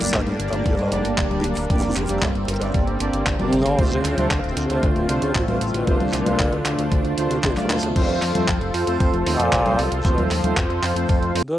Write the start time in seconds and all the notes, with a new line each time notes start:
Already playing: G3 A#3 D4
0.00 G1 A#3 D4 G4 D5, closed hi-hat, high conga
0.14 G1, kick, clap, closed hi-hat
0.26 G2, closed hi-hat
0.40 G1, closed hi-hat
0.53 G1 A#3 D4 G4 D5, closed hi-hat
0.66 G1, kick, closed hi-hat
0.79 G2, closed hi-hat
0.92 F1 A#3 D4 G4 D5, closed hi-hat
1.05 G1, closed hi-hat
1.18 D1, kick, clap, closed hi-hat
1.31 D1 A#3 D4 G4 D5, closed hi-hat, high conga
1.44 D1, closed hi-hat
1.57 D1, closed hi-hat
1.70 F1 A#3 C4 D4 G4 D5, kick, closed hi-hat
1.83 F1, closed hi-hat
1.96 F1, clap, closed hi-hat
2.09 F1 A#3 D4 G4 D5, closed hi-hat
2.22 G1, kick, clap, closed hi-hat
2.35 G1, closed hi-hat
2.48 G1, closed hi-hat
2.61 G1 A#3 D4 G4 D5, closed hi-hat
2.74 G1, kick, closed hi-hat
2.87 G1, closed hi-hat
3.00 G1 A#3 D4 G4 D5, closed hi-hat
3.13 G1, closed hi-hat
3.27 G1, kick, clap, closed hi-hat
3.39 G1 A#3 D4 G4 D5, closed hi-hat, high conga
3.53 G1, closed hi-hat
3.66 G1, closed hi-hat
3.79 D2 D3 A3 D4 F4 C5, kick, closed hi-hat
3.92 D2, closed hi-hat
4.05 D2, clap, closed hi-hat
4.18 D2 A3 D4 F4 C5, closed hi-hat, high conga
4.31 D2, kick, clap, closed hi-hat
4.44 D1, closed hi-hat
4.57 D2, closed hi-hat
4.70 D2 A3 D4 F4 C5, closed hi-hat
4.83 D2, kick, closed hi-hat
4.96 D1, closed hi-hat
5.09 C2 A3 D4 F4 C5, closed hi-hat
5.22 D2, closed hi-hat
5.35 A1, kick, clap, closed hi-hat
5.48 A1 A3 D4 F4 C5, closed hi-hat, high conga
5.61 A1, closed hi-hat
5.74 A1, closed hi-hat
5.87 C2 A3 D4 F4 C5, kick, closed hi-hat
6.00 C2, closed hi-hat, high conga
6.13 C2, clap, closed hi-hat
6.26 C2 A3 D4 F4 C5, closed hi-hat, high conga
6.39 D2, kick, clap, closed hi-hat
6.53 D2, closed hi-hat
6.66 D2, clap, closed hi-hat
6.79 D2 A3 D4 F4 C5, closed hi-hat
6.92 D2, kick, closed hi-hat
7.05 D2, closed hi-hat
7.18 D2 A3 D4 F4 C5, closed hi-hat
7.31 D2, closed hi-hat
7.44 D2, kick, clap, closed hi-hat
7.57 D2 A3 D4 F4 D5, clap, closed hi-hat, high conga
7.70 D2 A3 D4 F4 C5, clap, closed hi-hat
7.83 D2, closed hi-hat
7.96 F2 F3 A3 C4 F4 A4 C5, kick, closed hi-hat, crash
8.09 F2, closed hi-hat
8.22 F2, clap, open hi-hat
8.35 F2 A3 C4 F4 C5, closed hi-hat, high conga
8.48 F2, kick, clap, closed hi-hat
8.61 F1, closed hi-hat
8.74 F2, open hi-hat
8.87 F2 A3 C4 F4 C5, closed hi-hat
9.00 F2, kick, closed hi-hat
9.13 F1, closed hi-hat
9.26 D#2 A3 C4 F4 C5, open hi-hat
9.39 F2, closed hi-hat
9.53 C2, kick, clap, closed hi-hat
9.65 C2 A3 C4 F4 C5, closed hi-hat, high conga
9.79 C2, open hi-hat
9.92 C2, closed hi-hat
10.05 D#2 A3 C4 F4 C5, kick, closed hi-hat
10.18 D#2, closed hi-hat, high conga
10.31 D#2, clap, open hi-hat
10.44 D#2 A3 C4 F4 C5, closed hi-hat, high conga
10.57 F2, kick, clap, closed hi-hat
10.70 F2, closed hi-hat
10.83 F2, clap, open hi-hat
10.96 F2 A3 C4 F4 C5, closed hi-hat
11.09 F2, kick, closed hi-hat
11.22 F2, closed hi-hat
11.35 F2 A3 C4 F4 C5, open hi-hat